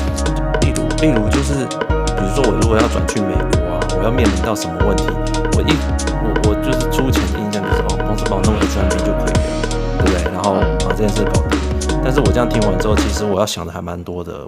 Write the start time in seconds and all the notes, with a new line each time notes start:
Already playing: C#2 C#4 D#4 A#4 D#5 F#5 A#5
0.07 kick
0.18 shaker
0.26 F#1 D#3, cross-stick, closed hi-hat
0.54 cross-stick
0.62 D#1 D#4 C#5, kick, closed hi-hat
0.77 D#6
0.91 cross-stick, closed hi-hat
0.98 A#4, closed hi-hat
1.16 cross-stick
1.27 C#2
1.34 snare, closed hi-hat
1.45 closed hi-hat, shaker
1.47 shaker
1.50 cross-stick, shaker
1.53 shaker
1.56 shaker
1.71 closed hi-hat
1.81 cross-stick
1.89 G#1 A#4
2.07 D#1, closed hi-hat
2.18 cross-stick
2.36 closed hi-hat
2.44 A#4, cross-stick, closed hi-hat
2.62 kick, shaker
2.72 C#2
2.80 C#4, cross-stick, snare, closed hi-hat
2.91 closed hi-hat
2.98 kick
3.09 cross-stick, shaker
3.17 F#4, closed hi-hat
3.35 F1
3.40 cross-stick
3.53 D#1 D#4 D#5, kick, cross-stick, closed hi-hat
3.67 A#5
3.82 cross-stick, closed hi-hat
3.89 A#4, closed hi-hat
4.18 C#2, cross-stick
4.26 snare, closed hi-hat
4.36 closed hi-hat, shaker
4.44 cross-stick
4.62 closed hi-hat
4.80 G#1 A#4, cross-stick
4.98 D#1, closed hi-hat
5.08 cross-stick
5.27 closed hi-hat
5.34 A#4, closed hi-hat
5.45 cross-stick
5.53 kick, shaker
5.64 C#2
5.71 C#4, cross-stick, snare, closed hi-hat
5.81 closed hi-hat
5.89 kick
5.99 shaker
6.07 F#1 D#3, cross-stick, closed hi-hat
6.36 cross-stick
6.44 D#1 F3 D#4, kick, closed hi-hat
6.58 D#6
6.73 cross-stick, closed hi-hat
6.80 A#4, closed hi-hat
6.99 cross-stick
7.09 C#2
7.17 snare, closed hi-hat
7.27 closed hi-hat, shaker
7.35 cross-stick
7.53 closed hi-hat
7.64 cross-stick
7.65 cross-stick
7.67 cross-stick
7.69 cross-stick
7.71 G#1 A#4, cross-stick
7.74 cross-stick
7.76 cross-stick
7.79 cross-stick
7.89 D#1, closed hi-hat, noise sweep
8.00 cross-stick
8.18 closed hi-hat
8.26 A#4, cross-stick, closed hi-hat
8.44 kick, closed hi-hat, shaker
8.55 C#2
8.62 C#4, cross-stick, snare, closed hi-hat
8.73 closed hi-hat
8.80 D#4, kick
8.91 cross-stick, shaker
8.93 cross-stick
8.96 F#1 D#4, cross-stick
8.99 cross-stick, closed hi-hat
9.02 cross-stick
9.05 cross-stick
9.16 A#3
9.27 cross-stick, shaker
9.35 D#1 C#4 D#4 C#5, kick, cross-stick, closed hi-hat, crash
9.49 A#5
9.64 cross-stick, closed hi-hat
9.71 A#4, closed hi-hat
10.00 C#2, cross-stick
10.07 snare, closed hi-hat
10.18 closed hi-hat, shaker
10.26 cross-stick
10.44 closed hi-hat
10.62 G#1 A#4, cross-stick
10.80 D#1, closed hi-hat
10.90 cross-stick
11.08 closed hi-hat
11.16 A#4, closed hi-hat
11.27 cross-stick
11.35 kick, shaker
11.45 C#2
11.53 F#4, cross-stick, snare, closed hi-hat
11.63 closed hi-hat
11.71 kick
11.82 shaker
11.89 F#1 D#3, cross-stick, closed hi-hat
12.18 cross-stick
12.25 D#1 D#4, kick, closed hi-hat
12.40 D#6
12.54 cross-stick, closed hi-hat
12.62 A#4, closed hi-hat
12.80 cross-stick
12.91 C#2
12.98 snare, closed hi-hat
13.09 closed hi-hat, shaker
13.17 cross-stick